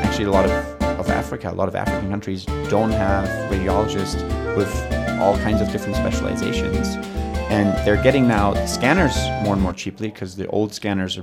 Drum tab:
RD |----------------|x-xxx-xxx-xxx-xx|x-xxx-xxx-xxx-xx|x-xxx-xxx-xxx-xx|
SD |o-oo-o-o----o---|rr-r-r-rr-r-r-r-|rr-r-r-rr-r-r-r-|rr-r-r-rr-r-r-r-|
BD |o-oo-o-o----o---|o--oo--oo--oo--o|o--oo--oo--oo--o|o--oo--oo--oo--o|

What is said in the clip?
Actually, a lot of, of Africa, a lot of African countries don't have radiologists with all kinds of different specializations. And they're getting now the scanners more and more cheaply because the old scanners are